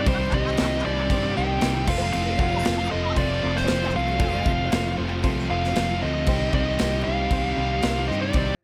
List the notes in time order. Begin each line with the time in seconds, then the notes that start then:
Already playing: G3 C4 D#4 C5
0.06 C2 C3 D#3 G3 C4 D#4 G4 C5, kick, crash
0.32 C2 C3 D#3 G3 C4 D#4 G4 C5 D#5, kick
0.57 C2 C3 D#3 G3 C4 D#4 G4 C5, snare, tambourine, crash
0.84 C2 C3 D#3 G3 C4 D#4 G4 C5 D5
1.10 G2 C3 D#3 G3 C4 D#4 G4 C5, kick, crash
1.36 C2 C3 D#3 G3 C4 D#4 G4 C5 G5
1.61 C2 C3 D#3 G3 C4 D#4 G4 C5, snare, tambourine, crash
1.87 F1 F2 C3 F3 A3 C4 F4 A4 C5 F5, kick, crash
2.13 F1 F2 C3 F3 A3 C4 F4 A4 F5, crash
2.38 F1 F2 C3 F3 A3 C4 F4 A4 C5 F5, kick
2.65 F1 F2 C3 F3 A3 C4 F4 A4 C5, snare, tambourine, crash
2.90 F1 F2 C3 F3 A3 C4 F4 A4 C5 D#5
2.94 F4
3.16 F1 F2 C3 F3 A3 C4 F4 A4 C5 D5, kick, crash
3.20 F4
3.41 F1 F2 C3 F3 A3 C4 F4 A4 C5
3.56 C5, snare
3.67 F1 F2 C3 F3 A3 C4 F4 A4 C5, snare, tambourine, crash
3.93 C2 F2 C3 F3 A3 C4 F4 A4 C5 F5
4.19 F1 F2 C3 F3 A3 C4 F4 A4 C5, kick, crash
4.45 F1 F2 C3 F3 A3 C4 F4 A4 C5, kick
4.71 F1 F2 C3 F3 A3 C4 F4 A4 C5, snare, tambourine, crash
4.96 F1 F2 C3 F3 A3 C4 F4 A4 C5
5.22 C2 F2 C3 F3 A3 C4 F4 A4 C5, kick, crash
5.49 F1 F2 C3 F3 A3 C4 F4 A4 C5 F5
5.64 snare
5.75 F1 F2 C3 F3 A3 C4 F4 A4 C5, snare, tambourine, crash
6.01 D2 F2 C3 F3 A3 C4 F4 A4 C5 D#5
6.26 C2 C3 D#3 G3 C4 D#4 G4 C5, kick, crash
6.52 C2 C3 D#3 G3 C4 D#4 G4 C5 D#5, kick
6.56 G4
6.79 C2 C3 D#3 G3 C4 D#4 G4 C5, snare, tambourine, crash
7.04 C2 C3 D#3 G3 C4 D#4 G4 C5 F5
7.31 C2 C3 D#3 G3 C4 D#4 G4 C5, kick, crash
7.57 C2 C3 D#3 G3 C4 D#4 G4 C5
7.82 C2 C3 D#3 G3 C4 D#4 G4 A#4, snare, tambourine, crash
8.08 G2 C3 D#3 G3 C4 D#4 G4 C5 D#5
8.22 D5
8.33 C2 C3 D#3 G3 C4 D#4 G4 C5, kick, crash